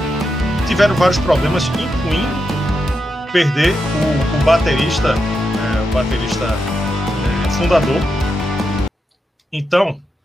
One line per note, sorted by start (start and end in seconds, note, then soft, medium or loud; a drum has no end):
0.00 0.20 D2 medium
0.00 0.19 D3 medium
0.00 0.21 D3 loud
0.00 0.17 A3 medium
0.00 0.20 A3 loud
0.00 0.21 D4 loud
0.00 0.21 F#4 loud
0.00 0.22 A4 loud
0.00 0.23 A4 medium
0.04 0.21 A3 loud
0.04 0.21 D4 loud
0.20 0.40 D2 loud
0.20 0.40 D3 medium
0.20 0.39 D3 medium
0.20 0.41 A3 loud
0.20 0.39 A3 medium
0.20 0.58 B3 medium
0.20 0.41 D4 loud
0.20 0.42 F#4 loud
0.20 0.42 A4 medium
0.20 snare loud
0.20 open hi-hat medium
0.25 0.62 B4 loud
0.40 0.58 F#2 loud
0.40 0.58 D3 medium
0.40 0.59 D3 medium
0.40 0.58 A3 medium
0.40 0.59 A3 medium
0.40 0.59 D4 medium
0.40 0.60 F#4 loud
0.40 0.60 A4 loud
0.40 kick medium
0.58 0.77 E1 loud
0.58 0.77 E2 medium
0.58 0.78 B2 medium
0.58 0.78 E3 medium
0.58 0.96 E3 loud
0.58 0.96 G#3 loud
0.58 0.98 B3 medium
0.58 0.95 C#4 medium
0.58 0.97 E4 loud
0.58 kick loud
0.58 open hi-hat medium
0.63 0.97 C#5 loud
0.79 0.97 E1 loud
0.79 0.96 E2 medium
0.79 0.96 B2 medium
0.97 1.34 E1 medium
0.97 1.15 E2 medium
0.97 1.15 B2 medium
0.97 1.16 E3 medium
0.97 1.16 G#3 medium
0.97 1.17 B3 loud
0.97 1.17 E4 loud
0.97 snare loud
0.97 open hi-hat medium
1.16 1.34 E2 medium
1.16 1.34 B2 medium
1.16 1.36 E3 medium
1.16 1.37 G#3 medium
1.16 1.37 B3 medium
1.16 1.22 D4 medium
1.16 1.37 E4 loud
1.16 1.24 D5 loud
1.16 kick medium
1.35 1.54 E1 loud
1.35 1.54 E2 medium
1.35 1.54 B2 loud
1.35 1.74 E3 loud
1.35 1.55 E3 loud
1.35 1.74 G#3 loud
1.35 1.75 B3 loud
1.35 1.45 E4 medium
1.35 1.75 E4 medium
1.35 1.47 E5 loud
1.35 kick loud
1.35 open hi-hat medium
1.45 1.72 D4 medium
1.45 1.73 D5 medium
1.56 1.73 E1 loud
1.56 1.73 E2 medium
1.56 1.73 B2 medium
1.73 1.91 E1 medium
1.73 1.91 E2 medium
1.73 1.92 B2 medium
1.73 1.93 E3 medium
1.73 1.94 G#3 loud
1.73 1.91 E4 medium
1.73 1.95 E4 medium
1.73 1.93 E5 loud
1.73 snare loud
1.73 open hi-hat medium
1.77 1.95 B3 medium
1.92 2.11 E1 medium
1.92 2.11 E2 medium
1.92 2.11 B2 medium
1.92 2.11 E3 medium
1.92 2.12 G#3 medium
1.92 2.10 C#4 medium
1.92 2.12 C#5 loud
1.92 kick medium
1.96 2.12 B3 medium
1.96 2.13 E4 medium
2.10 2.30 G1 loud
2.10 2.50 G2 loud
2.10 2.30 G2 loud
2.10 2.50 D3 loud
2.10 2.30 D3 medium
2.10 2.52 G3 medium
2.10 2.31 G3 medium
2.10 3.22 B3 medium
2.10 2.52 B3 loud
2.10 3.29 B4 loud
2.10 kick loud
2.10 open hi-hat medium
2.15 2.52 D4 loud
2.31 2.50 G1 medium
2.31 2.48 G2 medium
2.31 2.48 D3 medium
2.48 2.68 G1 medium
2.48 2.68 G2 medium
2.48 2.68 D3 medium
2.48 2.69 D3 loud
2.48 snare loud
2.48 open hi-hat medium
2.53 2.70 G3 medium
2.53 2.71 B3 loud
2.53 2.71 D4 loud
2.69 2.87 G1 medium
2.69 2.86 G2 medium
2.69 2.87 G2 medium
2.69 2.87 D3 medium
2.69 2.88 D3 medium
2.69 2.88 G3 medium
2.69 2.89 B3 medium
2.69 2.89 D4 medium
2.69 kick loud
2.88 kick loud
2.88 crash loud
3.29 3.63 B3 medium
3.29 3.64 B4 medium
3.64 3.79 A1 loud
3.64 3.83 A2 medium
3.64 4.59 A2 medium
3.64 3.83 E3 loud
3.64 4.59 E3 medium
3.64 3.84 A3 loud
3.64 4.60 A3 loud
3.64 4.60 C#4 loud
3.64 3.69 E4 medium
3.64 kick loud
3.64 crash loud
3.69 4.59 E4 loud
3.69 3.86 E5 loud
3.83 3.98 A1 medium
3.83 4.02 A2 medium
3.83 4.03 E3 loud
3.83 4.03 A3 medium
3.83 4.20 C#4 medium
3.83 4.23 C#5 loud
3.83 crash medium
4.01 4.17 C#2 medium
4.01 4.22 A2 medium
4.01 4.22 E3 medium
4.01 4.23 A3 loud
4.01 snare loud
4.01 crash medium
4.21 4.36 A1 medium
4.21 4.41 A2 medium
4.21 4.41 E3 loud
4.21 4.42 A3 loud
4.21 4.41 C#4 medium
4.21 4.42 C#5 medium
4.21 kick medium
4.21 crash medium
4.40 4.55 A2 medium
4.40 4.59 A2 medium
4.40 4.60 E3 medium
4.40 4.61 A3 medium
4.40 4.59 E4 medium
4.40 4.61 E5 medium
4.40 kick loud
4.40 crash medium
4.59 4.73 A1 loud
4.59 4.79 A2 loud
4.59 4.79 E3 loud
4.59 4.78 E3 medium
4.59 4.80 A3 loud
4.59 4.79 A3 medium
4.59 4.96 C#4 medium
4.59 4.79 C#4 medium
4.59 4.78 E4 medium
4.59 4.97 C#5 medium
4.59 kick loud
4.59 crash medium
4.64 4.77 A2 medium
4.78 4.93 E2 medium
4.78 5.15 A2 medium
4.78 4.98 A2 medium
4.78 5.16 E3 medium
4.78 4.98 E3 medium
4.78 5.17 A3 medium
4.78 4.99 A3 medium
4.78 5.17 C#4 medium
4.78 5.17 E4 loud
4.78 snare loud
4.78 crash loud
4.97 5.12 A1 loud
4.97 5.17 A2 medium
4.97 5.18 E3 loud
4.97 5.19 A3 loud
4.97 5.16 B3 medium
4.97 5.15 B4 medium
4.97 kick medium
4.97 crash medium
5.15 6.10 A2 medium
5.15 5.31 A2 loud
5.15 5.37 A2 medium
5.15 6.11 E3 medium
5.15 6.12 A3 loud
5.15 5.34 C#4 medium
5.15 6.11 C#4 medium
5.15 5.33 C#5 loud
5.15 kick loud
5.15 crash medium
5.19 5.37 E3 loud
5.19 5.37 A3 loud
5.19 6.10 E4 loud
5.34 5.50 A1 medium
5.34 5.56 A2 medium
5.34 5.56 E3 medium
5.34 5.71 C#4 medium
5.34 5.71 C#5 loud
5.34 crash medium
5.38 5.57 A3 loud
5.53 5.70 A1 medium
5.53 5.74 A2 medium
5.53 5.75 E3 loud
5.53 snare loud
5.53 crash medium
5.58 5.75 A3 loud
5.73 5.88 A1 medium
5.73 5.94 A2 medium
5.73 5.94 E3 loud
5.73 5.95 A3 loud
5.73 kick medium
5.73 crash medium
5.92 6.21 E1 loud
5.92 6.12 A2 medium
5.92 6.12 E3 medium
5.92 kick loud
5.92 crash medium
5.96 6.12 A3 loud
6.11 6.32 A2 medium
6.11 6.32 E3 loud
6.11 6.30 E3 medium
6.11 6.30 A3 medium
6.11 6.33 A3 loud
6.11 6.30 C#4 medium
6.11 6.30 E4 medium
6.11 kick loud
6.11 crash medium
6.15 6.29 A2 medium
6.30 6.45 A1 medium
6.30 6.48 A2 medium
6.30 6.50 A2 medium
6.30 6.49 E3 medium
6.30 6.50 E3 loud
6.30 6.50 A3 medium
6.30 6.50 C#4 medium
6.30 6.50 E4 loud
6.30 snare loud
6.30 crash loud
6.34 6.51 A3 medium
6.49 6.64 G1 loud
6.49 7.44 G2 medium
6.49 6.70 G2 loud
6.49 7.44 D3 loud
6.49 6.70 D3 loud
6.49 7.46 G3 loud
6.49 6.72 G3 loud
6.49 7.47 B3 loud
6.49 kick loud
6.49 crash loud
6.54 7.48 D4 loud
6.67 6.83 G1 loud
6.67 6.89 G2 loud
6.67 6.90 D3 loud
6.67 6.87 D4 medium
6.67 6.85 D5 medium
6.67 crash loud
6.72 6.91 G3 loud
6.85 7.02 G1 loud
6.85 7.23 B3 medium
6.85 7.23 B4 loud
6.85 crash medium
6.90 7.08 G2 loud
6.90 7.08 D3 loud
6.90 7.09 G3 loud
7.07 7.21 B1 medium
7.07 7.28 G2 medium
7.07 7.28 D3 loud
7.07 7.29 G3 loud
7.07 snare loud
7.07 crash loud
7.24 7.40 G1 loud
7.24 7.43 B3 medium
7.24 7.43 B4 medium
7.24 kick loud
7.24 crash medium
7.28 7.46 G2 medium
7.28 7.46 D3 loud
7.28 7.47 G3 loud
7.43 7.59 G2 loud
7.43 7.63 G2 medium
7.43 7.65 G2 medium
7.43 7.63 D3 medium
7.43 7.64 G3 medium
7.43 7.61 D4 medium
7.43 7.61 D5 loud
7.43 kick loud
7.43 crash loud
7.47 7.66 D3 loud
7.47 7.66 G3 loud
7.47 7.64 B3 medium
7.47 7.63 D4 loud
7.61 7.78 G1 medium
7.61 8.02 B3 medium
7.61 8.07 D4 medium
7.61 7.98 E4 medium
7.61 8.02 E5 loud
7.61 kick loud
7.61 crash medium
7.66 7.84 G2 loud
7.66 8.02 G2 medium
7.66 8.02 D3 medium
7.66 7.85 D3 loud
7.66 8.02 G3 medium
7.66 7.85 G3 loud
7.82 7.98 D2 loud
7.82 8.03 G2 medium
7.82 8.03 D3 medium
7.82 snare loud
7.82 crash medium
7.86 8.04 G3 loud
8.01 8.16 G1 loud
8.01 8.88 G2 loud
8.01 8.21 G2 medium
8.01 8.21 D3 loud
8.01 8.88 D3 loud
8.01 8.22 G3 loud
8.01 8.20 D4 medium
8.01 8.22 D5 loud
8.01 kick loud
8.01 crash medium
8.05 8.88 G3 loud
8.05 8.88 B3 loud
8.05 8.88 D4 loud
8.20 8.35 G2 loud
8.20 8.40 G2 loud
8.20 8.41 D3 loud
8.20 8.41 G3 loud
8.20 8.27 B3 medium
8.20 8.27 B4 medium
8.20 kick loud
8.20 crash medium
8.40 8.56 G1 loud
8.40 8.58 G2 medium
8.40 8.59 D3 loud
8.40 8.60 G3 medium
8.40 8.76 D4 medium
8.40 8.76 D5 medium
8.40 crash medium
8.58 8.75 G1 medium
8.58 8.78 G2 medium
8.58 8.79 D3 medium
8.58 8.79 G3 loud
8.58 snare loud
8.58 crash medium
8.78 8.88 G1 loud
8.78 8.88 G2 loud
8.78 8.88 D3 loud
8.78 8.88 G3 loud
8.78 kick loud
8.78 crash medium